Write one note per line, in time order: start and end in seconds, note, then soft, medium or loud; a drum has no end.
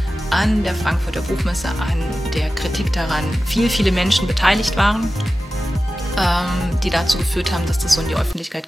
0.00 0.89 D#3 medium
0.00 2.81 G3 medium
0.00 4.75 A#3 medium
0.00 0.89 F4 medium
0.00 0.34 G4 loud
0.00 8.33 C5 medium
0.00 0.34 G5 loud
0.00 8.33 C6 medium
0.00 impact medium
0.07 0.16 D#2 medium
0.07 0.17 D#3 medium
0.07 0.17 D#4 medium
0.07 0.17 F4 medium
0.07 0.17 G4 loud
0.07 0.15 G4 medium
0.07 0.15 G5 medium
0.07 closed hi-hat soft
0.07 high conga medium
0.07 high woodblock soft
0.07 shaker soft
0.19 0.29 D#1 loud
0.19 open hi-hat loud
0.31 0.41 D#2 loud
0.31 0.37 A#4 loud
0.31 0.37 A#5 medium
0.31 closed hi-hat soft
0.31 cowbell medium
0.31 high woodblock medium
0.31 shaker medium
0.43 0.60 D#3 medium
0.43 0.60 D#4 medium
0.43 0.46 D#4 medium
0.43 0.60 F4 medium
0.43 1.06 F4 loud
0.43 0.60 G4 loud
0.43 0.46 D#5 medium
0.43 1.07 F5 loud
0.43 kick loud
0.43 clap loud
0.43 closed hi-hat loud
0.43 high conga medium
0.43 shaker medium
0.55 0.65 D#2 medium
0.55 closed hi-hat soft
0.55 shaker soft
0.66 0.77 D#2 loud
0.66 0.73 F4 medium
0.66 0.73 F5 medium
0.66 open hi-hat loud
0.66 high woodblock soft
0.80 0.89 D#2 medium
0.80 0.90 C3 medium
0.80 0.90 D#4 medium
0.80 0.90 F4 medium
0.80 0.90 G4 medium
0.80 0.85 G4 medium
0.80 0.85 G5 medium
0.80 closed hi-hat soft
0.80 high conga loud
0.80 shaker medium
0.91 1.02 C3 medium
0.91 6.68 C3 medium
0.91 1.03 C4 medium
0.91 0.97 C4 medium
0.91 1.02 D#4 medium
0.91 2.83 D#4 loud
0.91 1.03 A#4 medium
0.91 0.97 C5 medium
0.91 kick loud
0.91 closed hi-hat loud
0.91 high woodblock medium
0.91 shaker medium
1.04 1.13 C2 medium
1.04 open hi-hat medium
1.04 shaker soft
1.15 1.26 C2 loud
1.15 1.19 D#4 medium
1.15 1.19 D#5 medium
1.15 open hi-hat loud
1.15 high conga medium
1.15 high woodblock soft
1.28 1.37 G1 medium
1.28 1.38 C3 medium
1.28 1.38 C4 medium
1.28 1.36 C4 medium
1.28 1.38 D#4 medium
1.28 1.38 A#4 medium
1.28 1.36 C5 medium
1.28 closed hi-hat soft
1.28 shaker medium
1.39 kick loud
1.39 clap loud
1.39 closed hi-hat loud
1.39 high woodblock medium
1.39 shaker medium
1.53 1.61 C2 medium
1.53 1.56 A#4 medium
1.53 1.56 A#5 medium
1.53 closed hi-hat soft
1.53 high conga medium
1.53 shaker soft
1.64 1.74 C2 loud
1.64 1.81 C3 loud
1.64 1.81 C4 medium
1.64 1.72 C4 medium
1.64 1.81 D#4 medium
1.64 1.81 A#4 loud
1.64 1.72 C5 medium
1.64 open hi-hat loud
1.76 1.86 C2 medium
1.76 closed hi-hat soft
1.76 high woodblock soft
1.76 shaker medium
1.88 1.94 D#4 medium
1.88 2.87 G4 loud
1.88 1.94 D#5 medium
1.88 2.85 G5 loud
1.88 kick loud
1.88 closed hi-hat medium
1.88 shaker medium
2.01 2.10 C2 medium
2.01 2.11 C3 medium
2.01 2.11 C4 medium
2.01 2.11 D#4 medium
2.01 2.08 G4 medium
2.01 2.11 A#4 loud
2.01 2.08 G5 medium
2.01 closed hi-hat soft
2.01 high conga medium
2.01 high woodblock medium
2.01 shaker soft
2.12 2.22 G1 loud
2.12 open hi-hat loud
2.12 cowbell medium
2.25 2.34 C2 medium
2.25 2.30 A#4 loud
2.25 2.30 A#5 medium
2.25 closed hi-hat soft
2.25 high woodblock soft
2.25 shaker medium
2.36 2.54 C3 loud
2.36 2.54 C4 medium
2.36 2.40 C4 medium
2.36 2.54 D#4 medium
2.36 2.54 A#4 loud
2.36 2.40 C5 medium
2.36 kick loud
2.36 clap loud
2.36 closed hi-hat medium
2.36 high conga medium
2.36 shaker medium
2.49 2.58 C2 medium
2.49 closed hi-hat soft
2.49 high woodblock medium
2.49 shaker soft
2.61 2.71 C2 loud
2.61 2.66 D#4 medium
2.61 2.66 D#5 medium
2.61 open hi-hat loud
2.73 2.82 C2 medium
2.73 2.83 F3 medium
2.73 2.83 C4 medium
2.73 2.83 D#4 medium
2.73 2.83 G4 medium
2.73 2.79 G4 medium
2.73 2.79 G5 medium
2.73 closed hi-hat soft
2.73 high conga loud
2.73 shaker medium
2.85 4.77 F3 medium
2.85 2.96 F3 medium
2.85 2.96 C4 medium
2.85 2.91 C4 medium
2.85 4.77 F4 loud
2.85 2.96 F4 medium
2.85 2.96 A#4 medium
2.85 2.91 C5 medium
2.85 3.48 C5 loud
2.85 3.48 C6 loud
2.85 kick loud
2.85 closed hi-hat medium
2.85 high woodblock soft
2.85 shaker medium
2.98 3.07 F1 medium
2.98 closed hi-hat soft
2.98 shaker soft
3.09 3.19 F1 loud
3.09 3.12 F4 medium
3.09 3.13 F5 medium
3.09 open hi-hat loud
3.09 high conga medium
3.09 high woodblock medium
3.22 3.31 F2 medium
3.22 3.32 F3 medium
3.22 3.32 C4 medium
3.22 3.29 C4 medium
3.22 3.32 F4 medium
3.22 3.32 A#4 medium
3.22 3.29 C5 medium
3.22 closed hi-hat soft
3.22 shaker medium
3.33 kick loud
3.33 clap loud
3.33 closed hi-hat medium
3.33 high woodblock soft
3.33 shaker medium
3.46 3.55 F1 medium
3.46 3.49 C5 medium
3.46 3.49 C6 medium
3.46 closed hi-hat soft
3.46 high conga medium
3.46 shaker soft
3.57 3.68 F1 loud
3.57 3.75 F3 medium
3.57 3.75 C4 medium
3.57 3.66 C4 medium
3.57 3.75 F4 medium
3.57 3.75 A#4 loud
3.57 4.32 C5 loud
3.57 3.66 C5 medium
3.57 4.30 C6 loud
3.57 open hi-hat loud
3.57 high woodblock medium
3.70 3.79 F1 medium
3.70 closed hi-hat soft
3.70 shaker medium
3.82 3.87 F4 medium
3.82 3.87 F5 medium
3.82 kick loud
3.82 closed hi-hat medium
3.82 shaker medium
3.94 4.03 F1 medium
3.94 4.04 F3 loud
3.94 4.04 C4 medium
3.94 4.04 F4 medium
3.94 4.04 A#4 loud
3.94 4.02 A#4 medium
3.94 4.02 A#5 medium
3.94 closed hi-hat soft
3.94 high conga medium
3.94 high woodblock soft
3.94 shaker soft
4.06 4.16 F2 loud
4.06 open hi-hat loud
4.18 4.28 F1 loud
4.18 4.24 C5 loud
4.18 4.24 C6 medium
4.18 cowbell medium
4.18 high woodblock medium
4.18 shaker medium
4.30 4.47 F3 medium
4.30 4.33 C4 medium
4.30 4.47 C4 medium
4.30 4.47 F4 medium
4.30 4.47 A#4 loud
4.30 4.33 C5 medium
4.30 4.94 D#5 loud
4.30 4.94 D#6 loud
4.30 kick loud
4.30 clap loud
4.30 closed hi-hat medium
4.30 high conga medium
4.30 shaker medium
4.42 4.52 F1 medium
4.42 closed hi-hat soft
4.42 high woodblock soft
4.42 shaker soft
4.54 4.64 F1 loud
4.54 4.60 F4 medium
4.54 4.60 F5 medium
4.54 open hi-hat loud
4.67 4.76 F1 medium
4.67 4.77 G#2 medium
4.67 4.77 C4 medium
4.67 4.77 F4 medium
4.67 4.77 G#4 medium
4.67 4.72 A#4 medium
4.67 4.72 A#5 medium
4.67 closed hi-hat soft
4.67 high conga loud
4.67 high woodblock medium
4.67 shaker medium
4.78 4.90 G#2 medium
4.78 8.33 D#3 medium
4.78 6.70 G#3 medium
4.78 4.90 C4 medium
4.78 4.84 C4 medium
4.78 6.70 D#4 medium
4.78 4.90 D#4 medium
4.78 4.90 G#4 medium
4.78 4.84 C5 medium
4.78 kick loud
4.78 closed hi-hat medium
4.78 shaker medium
4.91 5.00 G#1 medium
4.91 open hi-hat medium
4.91 shaker soft
5.02 5.13 G#1 loud
5.02 5.06 D#4 medium
5.02 5.06 D#5 medium
5.02 open hi-hat loud
5.02 high conga medium
5.02 high woodblock soft
5.15 5.24 G#2 medium
5.15 5.25 G#2 medium
5.15 5.23 C4 medium
5.15 5.25 C4 medium
5.15 5.25 D#4 medium
5.15 5.25 G#4 loud
5.15 5.23 C5 medium
5.15 closed hi-hat soft
5.15 shaker medium
5.26 kick loud
5.26 clap loud
5.26 closed hi-hat medium
5.26 high woodblock medium
5.26 shaker medium
5.39 5.49 G#1 medium
5.39 5.43 C5 medium
5.39 5.43 C6 medium
5.39 closed hi-hat soft
5.39 high conga medium
5.39 shaker soft
5.51 5.61 G#1 loud
5.51 5.68 G#2 medium
5.51 5.68 C4 medium
5.51 5.59 C4 medium
5.51 5.68 D#4 medium
5.51 5.68 G#4 loud
5.51 5.60 C5 medium
5.51 open hi-hat loud
5.51 high woodblock soft
5.64 5.73 G#1 medium
5.64 closed hi-hat soft
5.64 shaker medium
5.75 5.81 D#4 medium
5.75 5.81 D#5 medium
5.75 6.63 G5 loud
5.75 6.63 G6 loud
5.75 kick loud
5.75 closed hi-hat medium
5.75 high woodblock medium
5.75 shaker medium
5.88 5.97 G#1 medium
5.88 5.97 G#2 medium
5.88 5.97 C4 medium
5.88 5.97 D#4 medium
5.88 5.96 G#4 medium
5.88 5.97 G#4 loud
5.88 5.96 G#5 medium
5.88 closed hi-hat soft
5.88 high conga medium
5.88 shaker soft
5.99 6.09 G#1 loud
5.99 6.17 G#2 loud
5.99 6.17 C4 medium
5.99 6.17 D#4 medium
5.99 6.17 G#4 loud
5.99 open hi-hat loud
5.99 cowbell medium
6.12 6.21 G#1 medium
6.12 6.17 C5 loud
6.12 6.17 C6 medium
6.12 closed hi-hat soft
6.12 high woodblock soft
6.12 shaker medium
6.23 6.27 C4 medium
6.23 6.27 C5 medium
6.23 kick loud
6.23 clap loud
6.23 closed hi-hat medium
6.23 high conga medium
6.23 shaker medium
6.36 6.45 G#1 medium
6.36 6.46 G#2 medium
6.36 6.46 C4 medium
6.36 6.46 D#4 medium
6.36 6.46 A#4 medium
6.36 closed hi-hat soft
6.36 high woodblock medium
6.36 shaker soft
6.48 6.58 G#1 loud
6.48 6.53 D#4 medium
6.48 6.53 D#5 medium
6.48 open hi-hat loud
6.60 6.70 G#1 medium
6.60 6.66 G#4 medium
6.60 6.66 G#5 medium
6.60 closed hi-hat soft
6.60 high conga loud
6.60 high woodblock soft
6.60 shaker medium
6.71 6.83 D#3 medium
6.71 8.33 G3 medium
6.71 8.33 A#3 medium
6.71 6.78 D#4 medium
6.71 6.83 D#4 medium
6.71 6.83 F4 medium
6.71 8.33 F4 medium
6.71 6.83 G4 medium
6.71 7.35 G4 loud
6.71 6.78 D#5 medium
6.71 7.36 G5 loud
6.71 kick loud
6.71 closed hi-hat medium
6.71 high woodblock soft
6.71 shaker medium
6.85 6.94 D#2 medium
6.85 closed hi-hat soft
6.85 shaker soft
6.96 7.06 D#2 loud
6.96 7.00 F4 medium
6.96 7.00 F5 medium
6.96 open hi-hat loud
6.96 high conga medium
6.96 high woodblock medium
7.09 7.18 D#1 medium
7.09 7.19 D#3 medium
7.09 7.16 D#4 medium
7.09 7.19 D#4 medium
7.09 7.19 F4 medium
7.09 7.19 G4 medium
7.09 7.17 D#5 medium
7.09 closed hi-hat soft
7.09 shaker medium
7.20 kick loud
7.20 clap loud
7.20 closed hi-hat medium
7.20 shaker medium
7.32 7.42 D#2 medium
7.32 7.36 A#4 medium
7.32 7.36 A#5 medium
7.32 closed hi-hat soft
7.32 high conga medium
7.32 high woodblock soft
7.32 shaker soft
7.45 7.55 D#2 loud
7.45 7.62 D#3 loud
7.45 7.62 D#4 medium
7.45 7.53 D#4 medium
7.45 7.62 F4 medium
7.45 7.62 G4 loud
7.45 8.08 G4 loud
7.45 7.53 D#5 medium
7.45 8.08 G5 loud
7.45 open hi-hat loud
7.57 7.66 D#2 medium
7.57 closed hi-hat soft
7.57 high woodblock medium
7.57 shaker medium
7.69 7.74 F4 medium
7.69 7.74 F5 medium
7.69 kick loud
7.69 closed hi-hat medium
7.69 shaker medium
7.82 7.90 D#2 medium
7.82 7.92 D#3 medium
7.82 7.92 D#4 medium
7.82 7.92 F4 medium
7.82 7.92 G4 loud
7.82 7.89 G4 medium
7.82 7.89 G5 medium
7.82 closed hi-hat soft
7.82 high conga medium
7.82 high woodblock soft
7.82 shaker soft
7.93 8.03 D#1 loud
7.93 open hi-hat loud
8.05 8.15 D#2 loud
8.05 8.11 A#4 loud
8.05 8.11 A#5 medium
8.05 closed hi-hat soft
8.05 cowbell medium
8.05 high woodblock medium
8.05 shaker medium
8.17 8.33 D#3 medium
8.17 8.33 D#4 medium
8.17 8.21 D#4 medium
8.17 8.33 F4 medium
8.17 8.33 F4 loud
8.17 8.33 G4 loud
8.17 8.21 D#5 medium
8.17 8.33 F5 loud
8.17 kick loud
8.17 clap loud
8.17 closed hi-hat medium
8.17 high conga medium
8.17 shaker medium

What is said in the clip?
an der Frankfurter Buchmesse, an der Kritik daran viel, viele Menschen beteiligt waren, ähm, die dazu geführt haben, dass das so in die Öffentlichkeit